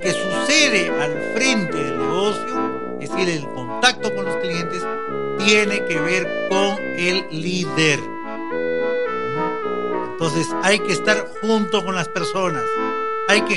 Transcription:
<<
  \new Staff \with { instrumentName = "Clarinet" } { \time 2/4 \key a \minor \tempo 4 = 106 d''4. b'8 | c''4 a'8 gis'8 | a'4. f'8 | \key a \major e'4 b'8 b'8 |
a'4 gis'8 a'8 | b'4 d''8 cis''8 | c''4 r8 g'8 | e'4 b'4 |
a'4 gis'8 fis'8 | e'8. fis'16 gis'8 b'8 | a'4. gis'8 | \key a \minor a'4. f'8 | }
  \new Staff \with { instrumentName = "Accordion" } { \time 2/4 \key a \minor r8 <a c' e'>8 r8 <a c' e'>8 | r8 <a c' e'>8 r8 <a c' e'>8 | r8 <a c' e'>8 r8 <a c' e'>8 | \key a \major r8 <a cis' e'>8 r8 <a cis' e'>8 |
r8 <a cis' fis'>8 r8 <a cis' fis'>8 | r8 <b d' fis'>8 r8 <b d' fis'>8 | r8 <g c' e'>8 r8 <g c' e'>8 | r8 <a cis' e'>8 r8 <a cis' e'>8 |
r8 <fis b dis'>8 r8 <fis b dis'>8 | r8 <gis b e'>8 r8 <gis b e'>8 | r2 | \key a \minor r8 <a c' e'>8 r8 <a c' e'>8 | }
  \new Staff \with { instrumentName = "Tuba" } { \clef bass \time 2/4 \key a \minor a,,4 e,4 | a,,4 e,4 | a,,8 c,8 b,,8 a,,8 | \key a \major a,,8 r8 cis,4 |
fis,,8 r8 cis,4 | b,,8 r8 a,,4 | c,8 r8 g,4 | a,,8 r8 e,4 |
b,,8 r8 b,,4 | e,8 r8 bes,,4 | r2 | \key a \minor r2 | }
>>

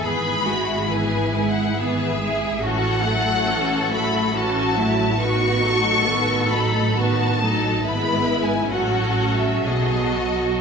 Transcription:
<<
  \new Staff \with { instrumentName = "Violin section" } { \time 3/4 \key e \major \tempo 4 = 69 b''4 \tuplet 3/2 { gis''4 fis''8 } e''4 | fis''4. b''8 a''4 | cis'''4. b''8 a''4 | \tuplet 3/2 { b''4 gis''8 fis''4 e''8 } dis''4 | }
  \new Staff \with { instrumentName = "Violin section" } { \time 3/4 \key e \major <gis' b'>8 <e' gis'>8 <gis' b'>8 <e' gis'>8 <gis' b'>8 <e' gis'>8 | <fis' a'>8 <e' fis'>8 <fis' a'>8 <e' fis'>8 <fis' a'>8 <e' fis'>8 | <fis' b'>8 <dis' a'>8 <fis' b'>8 <dis' a'>8 <fis' b'>8 <dis' a'>8 | <e' b'>4 <fis' a'>4 <fis' a'>4 | }
  \new Staff \with { instrumentName = "Cello section" } { \time 3/4 \key e \major gis'8 fis'8 e'4 gis'4 | fis'8 a'4. fis'8 e'8 | fis'4 a'4 fis'8 dis'8 | e'4 fis'4 gis'8 fis'8 | }
  \new Staff \with { instrumentName = "Viola section" } { \clef bass \time 3/4 \key e \major <e b>8 gis8 <e b>8 gis8 <e b>8 gis8 | <e cis'>8 <fis a>8 <e cis'>8 <fis a>8 <e cis'>8 <fis a>8 | <dis b>8 <fis a>8 <dis b>8 <fis a>8 <dis b>8 <fis a>8 | <gis b>4 <fis cis'>4 <fis b>4 | }
  \new Staff \with { instrumentName = "Double bass section" } { \clef bass \time 3/4 \key e \major gis,,2. | a,,2.~ | a,,2. | gis,,4 a,,4 b,,4 | }
>>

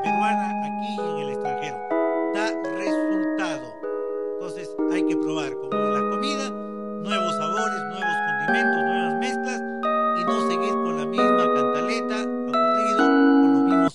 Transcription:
\new Staff \with { instrumentName = "Handbells" } { \time 3/4 \key gis \minor \tempo 4 = 65 << { gis''4. fis''8 e''8. cis''16 | dis''2~ dis''8 r8 | <dis'' dis'''>4. <e'' e'''>8 <fis'' fis'''>8 <gis'' gis'''>8 | <g'' g'''>4. <dis'' dis'''>8 <des'' des'''>4 |
<dis'' dis'''>4. <e'' e'''>8 <fis'' fis'''>8. <e'' e'''>16 | } \\ { gis4 <gis' b'>4 <e' gis' b'>4 | dis'4 <gis' b'>4 <dis' g' ais'>4 | <gis gis' b'>2. | <bes g' des''>2 <bes g'>4 |
<b gis' b'>2 <cis' e' ais'>4 | } >> }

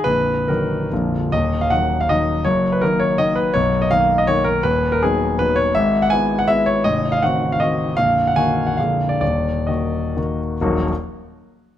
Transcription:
<<
  \new Staff \with { instrumentName = "Grand piano" } { \time 3/4 \key ees \minor \tempo 4 = 157 ces''4 bes'4. r8 | ees''8. f''16 ges''8. f''16 ees''4 | des''8. ces''16 bes'8 des''8 ees''8 ces''8 | des''8. dis''16 f''8. dis''16 des''8 ais'8 |
b'8. bes'16 aes'4 b'8 des''8 | e''8. ges''16 gis''8. ges''16 e''8 des''8 | ees''8. f''16 fis''8. f''16 ees''4 | f''8. ges''16 aes''8. ges''16 f''8. d''16 |
d''4 ees''4. r8 | <ees,, bes,, ges bes ees' ges'>8 r2 r8 | }
  \new Staff \with { instrumentName = "Grand piano" } { \clef bass \time 3/4 \key ees \minor <bes,,, bes,,>4 <ees ges ees'>4 <bes,,, bes,, d f f'>4 | <ees,, ees,>4 <ees ges ees'>4 <ees ges ees'>4 | <ges,, ges,>4 <ees bes ees'>4 <ees bes ees'>4 | <b,,, b,,>4 <dis ais dis'>4 <dis ais dis'>4 |
<dis,, dis,>4 <fis b dis'>4 <fis b dis'>4 | <gis,, gis,>4 <gis b e'>4 <gis b e'>4 | <a,,, a,,>4 <ees c' fis'>4 <ees c' fis'>4 | <bes,,, bes,,>4 <ees bes ges'>4 <bes,,, bes,, d bes aes'>4 |
<ees,, ees,>4 <ees bes ges'>4 <ees bes ges'>4 | r2. | }
>>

